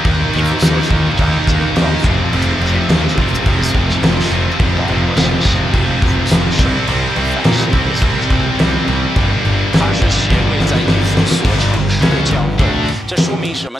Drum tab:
CC |x-x-x-x-x-x-x-x-|x-x-x-x-x-x-x-x-|x-x-x-x-x-x-x-x-|x-x-x-x-x-x-x-x-|
RD |----------------|----------------|----------------|----------------|
SD |----o-------o---|----o-------o---|----o-------o---|----o-------o---|
BD |o-----o-o-o---o-|------o-o-o-----|o-----o-o-o---o-|------o-o-o-----|

CC |x-x-x-x---------|x---------------|
RD |----------------|--x-x-x-x-x-x-x-|
SD |----o---o-ooo-oo|----o-------o---|
BD |o-----o-o-------|o-------o-------|